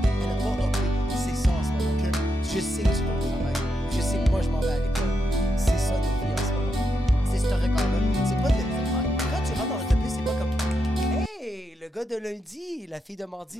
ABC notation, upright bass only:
X:1
M:4/4
L:1/16
Q:"Swing 16ths" 1/4=85
K:G
V:1 name="Upright bass" clef=bass
G,,,3 G,,,3 F,,,2 D,,6 D,,2 | E,,,3 E,,,3 G,,,2 E,,,8 | G,,,3 G,,,3 F,,,2 G,,,6 C,,2 | D,,3 D,,3 F,,2 D,,8 |]